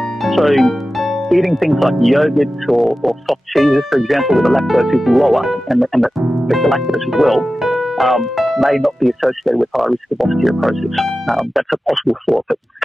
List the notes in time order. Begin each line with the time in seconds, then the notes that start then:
Already playing: A#2 G#3 D4 D5 A#5
0.21 A2 G3 C#4 C#5 A5
0.58 A#4 G5
0.95 C#5 A5
1.71 C3 D3 F#3
3.57 D5
4.19 C5
4.30 G2 E3 B3 B4
4.69 A4
5.06 G4
5.43 B4
6.16 B2 C3 E3
6.53 C5
7.13 B4
7.26 A4
7.62 B4
8.00 C5
8.37 E5
10.24 G2 E3 B3
10.98 G5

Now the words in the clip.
So eating things like yogurts or, or soft cheeses, for example, where the lactose is lower and the, and the, the galactose as well, um, may not be associated with high risk of osteoporosis. Um, that's a possible thought, but